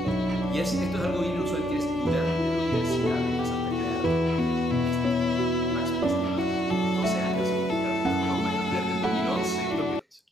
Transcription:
<<
  \new Staff \with { instrumentName = "Violin" } { \time 6/8 \key e \dorian \tempo 4. = 60 e'8 d'8 cis'8 d'4. | e'4. fis'8 g'8 fis'8 | e'8 fis'8 e'2 | d'8 fis'8 a'8 fis'8 b'8 a'8~ |
a'4. e'8 fis'8 d'8 | }
  \new Staff \with { instrumentName = "Felt piano" } { \time 6/8 \key e \dorian cis''4. cis''4. | b'4 a'16 g'16 a'4. | b'4. cis''8 r4 | d''4. e''4. |
fis''4. fis''4. | }
  \new Staff \with { instrumentName = "Felt piano" } { \time 6/8 \key e \dorian <b,, d'>8 cis''8 fis,4 fis'8 d'8 | e,8 e'8 b,8 b8 fis''8 e'8 | e,8 b8 b,8 b8 fis'8 e'8 | fis,8 e'8 fis8 a8 fis'8 e'8 |
fis,8 a8 fis8 a8 fis'8 e'8 | }
>>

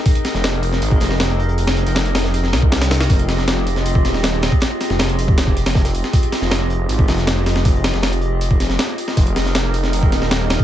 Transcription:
<<
  \new Staff \with { instrumentName = "Ambient pad" } { \time 4/4 \key f \minor \tempo 4 = 158 <c' ees' aes' bes' ees''>4. <c' ees' aes' bes' ees''>4. <c' ees' aes' bes' ees''>4 | <c' ees' aes' bes' ees''>4. <c' ees' aes' bes' ees''>4 r4. | <c' f' g' aes' ees''>4. <c' f' g' aes' ees''>4. <c' f' g' aes' ees''>4 | <c' f' g' aes' ees''>4. <c' f' g' aes' ees''>4 r4. |
<c' f' g' aes' ees''>4. <c' f' g' aes' ees''>4. <c' f' g' aes' ees''>4 | <c' f' g' aes' ees''>4. <c' f' g' aes' ees''>4 r4. | <c' ees' aes' bes' ees''>4. <c' ees' aes' bes' ees''>4. <c' ees' aes' bes' ees''>4 | }
  \new Staff \with { instrumentName = "Detuned saw bass" } { \clef bass \time 4/4 \key f \minor r8. f,,4~ f,,16 aes,,8 f,,4.~ | f,,8. f,,4.~ f,,16 c,4. | f,,2~ f,,8 ees,,4~ ees,,16 r16 | r8. f,,2. r16 |
r8. f,,4~ f,,16 aes,,8 f,,4.~ | f,,8. f,,4.~ f,,16 f,,8 r4 | f,,2~ f,,8 ees,,4~ ees,,16 r16 | }
  \new DrumStaff \with { instrumentName = "Drums" } \drummode { \time 4/4 <hh hho bd>16 hh16 <hh hho sn>16 sn16 <hh hho sn>8 <hh hho>16 sn16 <hh hho>16 bd16 <hh hho sn>16 sn16 <hh hho sn>16 hh16 hh16 hh16 | <hh hho>16 <hho sn>16 hh16 <hho sn>16 <hh hho sn>16 hh16 <hh hho sn>16 <hh sn>16 <hh hho>16 sn16 <hh hho sn>16 bd16 <hh hho sn>16 <hho sn>16 <hh hho sn>16 <hho sn>16 | <hh hho bd>16 hh16 <hh hho sn>16 sn16 <hh hho sn>8 <hh hho>16 sn16 <hh hho>16 bd16 <hh hho sn>16 sn16 <hh hho sn>16 hh16 <hh hho sn>16 <hh bd>16 | <hh hho sn>16 hh16 <hh hho sn>16 sn16 <hh hho sn>16 hh16 <hh hho>16 bd16 <hh hho sn>16 bd16 <hh hho>16 <hho sn>16 <hh bd sn>16 <hh hho sn>16 <hh hho>16 sn16 |
<hh hho bd>16 hh16 <hh hho sn>16 sn16 <hh hho sn>8 hh8 <hh hho>16 bd16 <hh hho sn>16 sn16 <hh hho sn>16 hh16 <hh hho sn>16 <hh sn>16 | <hh hho bd>16 hh16 <hh hho sn>16 sn16 <hh hho sn>16 hh16 hh8 <hh hho>16 bd16 <hh hho sn>16 sn16 <hh hho sn>16 hh16 <hh hho>16 sn16 | <hh hho bd>16 hh16 <hh hho sn>16 sn16 <hh hho sn>8 <hh hho>16 sn16 <hh hho>16 bd16 <hh hho sn>16 sn16 <hh hho sn>16 hh16 <hh hho sn>16 <hh bd>16 | }
>>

